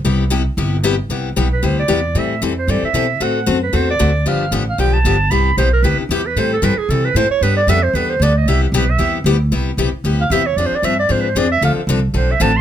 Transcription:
X:1
M:4/4
L:1/8
Q:"Swing" 1/4=228
K:C
V:1 name="Clarinet"
z8 | z3 B c d3 | e2 z c d e3 | ^f2 z B c d3 |
f2 z f g a3 | b2 c _B =B D G B | c A B _A =A B c _d | B d e c B c d _e |
e G B e2 z3 | z4 z f e _d | (3d c d e d (3c B c d e | f z3 c e a c' |]
V:2 name="Steel-string acoustic guitar"
[C,G,B,EG] z [C,G,B,EG] z [C,G,B,EG] z [C,G,B,EG] z | [C,G,B,EG] z [C,G,B,EG] z [C,G,B,EG] z [C,G,B,EG] z | [E,G,CEA] z [E,G,CEA] z [E,G,CEA] z [E,G,CEA] z | [D,A,C^FA] z [D,A,CFA] z [D,A,CFA] z [D,A,CFA] z |
[D,F,B,DG] z [D,F,B,DG] z [D,F,B,DG] z [D,F,B,DG] z | [C,G,B,EG] z [C,G,B,EG] z [C,G,B,EG] z [C,G,B,EG] z | [E,G,CEA] z [E,G,CEA] z [E,G,CEA] z [E,G,CEA] z | [G,B,DA] z [G,B,DA] z [G,B,DA] z [G,B,DA] z |
[C,G,B,EG] z [C,G,B,EG] z [C,G,B,EG] z [C,G,B,EG] z | [C,G,B,EG] z [C,G,B,EG] z [C,G,B,EG] z [C,G,B,EG] z | [F,CD_A] z [F,CDA] z [F,CDA] z [F,CDA] z | [D,F,CDA] z [D,F,CDA] z [D,F,CDA] z [D,F,CDA] z |]
V:3 name="Upright bass" clef=bass
C,,4 G,,,4 | C,,2 B,,,2 D,,2 E,,2 | A,,2 F,,2 G,, z B,,2 | A,,2 ^F,,2 E,,2 D,,2 |
G,,,2 A,,,2 B,,,2 G,,,2 | C,,2 B,,,2 D,, z E,,2 | A,,2 G,, z C,2 A,, z | G,,2 F,,2 E,,2 D,,2 |
C,,2 B,,,2 E,,2 D,,2 | C,,2 B,,, z D,,2 E,,2 | F,, z G,,2 _A,,2 F,,2 | D,, z C,,2 B,,,2 A,,,2 |]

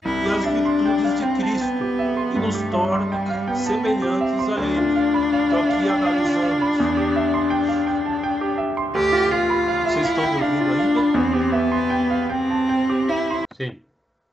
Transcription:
X:1
M:12/8
L:1/16
Q:3/8=54
K:C
V:1 name="Grand piano"
C,, G e c' g f g a g G e c' G,, G e c' g f g a g G e c' | D,, F f b f e f g f F f b E,, G e c' g f g a g G e c' | D,, F f b f e f g f F f b E,, G e c' g f g a g G e c' |]
V:2 name="Cello"
E2 D4 C2 B,4 A,2 G,4 B,2 C4 | D16- D6 z2 | G2 F4 E2 D4 C2 B,4 C4 E2 |]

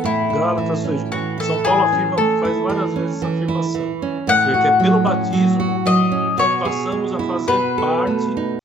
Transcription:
X:1
M:4/4
L:1/16
Q:1/4=57
K:Alyd
V:1 name="Mandolin"
E4 F A G2 A6 z2 | f6 d2 c4 B4 |]
V:2 name="Nylon-string guitar"
A,, E E, C E, E E, C A, E E, C E, E E, C | A,, F F, C F, F F, C B,, G G, E B,, A A, D |]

